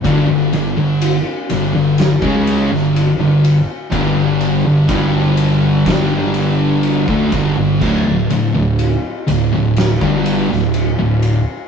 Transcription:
<<
  \new Staff \with { instrumentName = "Distorted electric guitar" } { \clef bass \time 4/4 \key g \lydian \tempo 4 = 62 <g, d>16 <g, d>16 <g, d>16 <g, d>8 r16 <g, d>16 <g, d>8 <cis gis cis'>8 <g, d>8 <g, d>8 r16 | <g, d g>8. <g, d>16 <g, d g>4 <g, d g>4~ <g, d g>16 <d a>16 <g, d>16 <g, d>16 | <d, a,>16 <d, a,>16 <d, a,>16 <d, a,>8 r16 <d, a,>16 <d, a,>8 <g, d g>8 <d, a,>8 <d, a,>8 r16 | }
  \new Staff \with { instrumentName = "Distorted electric guitar" } { \clef bass \time 4/4 \key g \lydian <g, d>16 <g, d>16 <g, d>16 <g, d>8 r16 <g, d>16 <g, d>8 <cis gis cis'>8 <g, d>8 <g, d>8 r16 | <g, d g>8. <g, d>16 <g, d g>4 <g, d g>4~ <g, d g>16 <d a>16 <g, d>16 <g, d>16 | <d, a,>16 <d, a,>16 <d, a,>16 <d, a,>8 r16 <d, a,>16 <d, a,>8 <g, d g>8 <d, a,>8 <d, a,>8 r16 | }
  \new Staff \with { instrumentName = "Overdriven electric guitar" } { \clef bass \time 4/4 \key g \lydian <g, d>16 <g, d>16 <g, d>16 <g, d>8 r16 <g, d>16 <g, d>8 <cis gis cis'>8 <g, d>8 <g, d>8 r16 | <g, d g>8. <g, d>16 <g, d g>4 <g, d g>4~ <g, d g>16 <d a>16 <g, d>16 <g, d>16 | <d, a,>16 <d, a,>16 <d, a,>16 <d, a,>8 r16 <d, a,>16 <d, a,>8 <g, d g>8 <d, a,>8 <d, a,>8 r16 | }
  \new Staff \with { instrumentName = "Picked electric bass" } { \clef bass \time 4/4 \key g \lydian g,,16 g,,16 g,,16 g,,8 r16 g,,16 g,,8 cis,8 g,,8 g,,8 r16 | g,,8. g,,16 g,,4 g,,4~ g,,16 d,16 g,,16 g,,16 | d,,16 d,,16 d,,16 d,,8 r16 d,,16 d,,8 g,,8 d,,8 d,,8 r16 | }
  \new DrumStaff \with { instrumentName = "Drums" } \drummode { \time 4/4 <bd cymr>8 cymr8 cymr8 cymr8 <cymr sn>16 bd16 cymr16 sn16 cymr8 cymr8 | <bd cymr>8 cymr8 <bd cymr>8 cymr8 <bd cymr sn>8 cymr8 cymr16 bd16 <bd cymr>8 | <cymc bd>8 cymr8 cymr8 cymr8 <cymr sn>16 bd16 cymr16 sn16 cymr8 cymr8 | }
>>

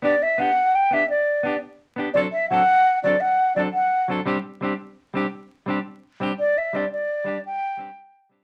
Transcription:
<<
  \new Staff \with { instrumentName = "Flute" } { \time 12/8 \key g \major \tempo 4. = 114 d''8 e''8 fis''4 g''8 e''8 d''4. r4. | d''8 e''8 fis''4. d''8 fis''4 d''8 fis''4 r8 | r1. | d''8 e''8 d''8 d''4. g''2~ g''8 r8 | }
  \new Staff \with { instrumentName = "Clean electric guitar" } { \time 12/8 \key g \major <b d' g'>8 r8 <b d' g'>8 r4 <b d' g'>8 r4 <b d' g'>8 r4 <b d' g'>8 | <fis c' d' a'>8 r8 <fis c' d' a'>8 r4 <fis c' d' a'>8 r4 <fis c' d' a'>8 r4 <fis c' d' a'>8 | <g c' d' g'>8 r8 <g c' d' g'>8 r4 <g c' d' g'>8 r4 <g c' d' g'>8 r4 <g c' d' g'>8 | r4 <g c' d' g'>8 r4 <g d' g'>8 r4 <g c' d' g'>8 r4 <g c' d' g'>8 | }
>>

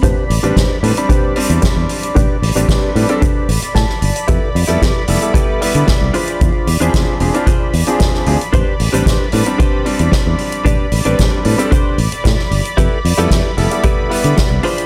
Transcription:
<<
  \new Staff \with { instrumentName = "Analog synth pad" } { \time 4/4 \key a \minor \tempo 4 = 113 <d'' b''>1~ | <d'' b''>1~ | <d'' b''>1~ | <d'' b''>1 |
<d'' b''>1~ | <d'' b''>1~ | <d'' b''>1 | }
  \new Staff \with { instrumentName = "Clean electric guitar" } { \time 4/4 \key a \minor <d' g' b' c''>8 r16 <d' g' b' c''>8. r8 <d' g' b' c''>8 r4. | <d' g' b' d''>8 r16 <d' g' b' d''>8. r8 <d' g' b' c''>8 r8 a''4 | <e' g' a' b'>8 r16 <e' g' a' b'>8. r8 <e' g' a' b'>8 r4 <d' f' gis' c''>8~ | <d' f' gis' c''>8 r16 <d' f' gis' c''>8. r8 <d' f' gis' c''>8 r4. |
<d' g' b' c''>8 r16 <d' g' b' c''>8. r8 <d' g' b' c''>8 r4. | <d' g' b' d''>8 r16 <d' g' b' d''>8. r8 <d' g' b' c''>8 r4. | <e' g' a' b'>8 r16 <e' g' a' b'>8. r8 <e' g' a' b'>8 r4 <d' f' gis' c''>8 | }
  \new Staff \with { instrumentName = "Grand piano" } { \time 4/4 \key a \minor r8. <g c' d' b'>16 r8 <g c' d' b'>16 <g c' d' b''>8. <g c' d'>4.~ | <g c' d'>8. <g c' d' b'>8. <g c' d' b'>16 <g c' d' a'>16 r2 | r8. <g b e' a'>16 r8 <g b e' a'>16 <g b e' a'>8. <g b e' b'>4 r8 | r8. <f c' d' gis'>8. <f c' d' gis'>16 <f c' d' f'>16 r8. <f c' d' gis'>8. <f c' d' gis'>16 r16 |
r8. <g c' d' b'>16 r8 <g c' d' b'>16 <g c' d' b''>8. <g c' d'>4.~ | <g c' d'>8. <g c' d' b'>8. <g c' d' b'>16 <g c' d' a'>16 r2 | r8. <g b e' a'>16 r8 <g b e' a'>16 <g b e' a'>8. <g b e' b'>4 r8 | }
  \new Staff \with { instrumentName = "Fingered electric bass" } { \clef bass \time 4/4 \key a \minor a,,16 r16 a,,16 a,,16 a,,16 r16 a,16 r4 e,16 r16 e,16 r8 | a,,16 r16 a,,16 a,,16 r8 a,16 r8. a,,16 r16 a,16 r16 g,,16 r16 | f,16 r16 f,16 f,16 f,16 r16 f,,16 r4 d16 r16 c,16 r8 | e,16 r16 e,16 e,16 e,16 r16 e,,16 r8. e,16 r8. d,16 r16 |
a,,16 r16 a,,16 a,,16 a,,16 r16 a,16 r4 e,16 r16 e,16 r8 | a,,16 r16 a,,16 a,,16 a,,16 r16 a,16 r8. a,,16 r16 a,16 r16 g,,16 r16 | f,16 r16 f,16 f,16 f,16 r16 f,,16 r4 d16 r16 c,16 r8 | }
  \new DrumStaff \with { instrumentName = "Drums" } \drummode { \time 4/4 <hh bd>8 hho16 hh16 <hh bd sn>8 hho16 hh16 <hh bd>8 hho16 hh16 <hh bd sn>8 hho16 hh16 | <hh bd>8 hho16 hh16 <hh bd sn>8 hho16 hh16 <hh bd>8 hho16 hh16 <hh bd sn>16 sn16 hho16 hh16 | <hh bd>8 hho16 hh16 <hh bd sn>8 hho16 hh16 <hh bd>8 hho16 hh16 <hh bd sn>8 hho16 hh16 | <hh bd>8 hho16 hh16 <hh bd sn>8 hho16 hh16 <hh bd>8 hho16 hh16 <hh bd sn>16 sn16 hho16 hh16 |
<hh bd>8 hho16 hh16 <hh bd sn>8 hho16 hh16 <hh bd>8 hho16 hh16 <hh bd sn>8 hho16 hh16 | <hh bd>8 hho16 hh16 <hh bd sn>8 hho16 hh16 <hh bd>8 hho16 hh16 <hh bd sn>16 sn16 hho16 hh16 | <hh bd>8 hho16 hh16 <hh bd sn>8 hho16 hh16 <hh bd>8 hho16 hh16 <hh bd sn>8 hho16 hh16 | }
>>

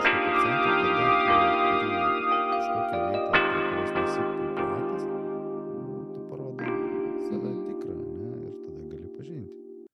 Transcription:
<<
  \new Staff \with { instrumentName = "Analog synth pad" } { \time 4/4 \key f \dorian \tempo 4 = 73 <g' f'' d''' ees'''>1 | r1 | r1 | }
  \new Staff \with { instrumentName = "Tine electric piano" } { \time 4/4 \key f \dorian << { bes'16 r2 r8 <bes' g''>16 f''8 <f' d''>16 <g' ees''>16~ | <g' ees''>16 r2. r8. | r1 | } \\ { <bes d' ees' f' g'>8 r16 <bes d' ees' f' g'>8 r16 <bes d' ees' f' bes'>8. r4. r16 | <ees aes c' ees' f' g'>8 r16 <ees aes c' ees' f' g'>8 r16 <ees aes c' ees' f' g'>4. r4 | <bes d' ees' f' g'>1 | } >> }
>>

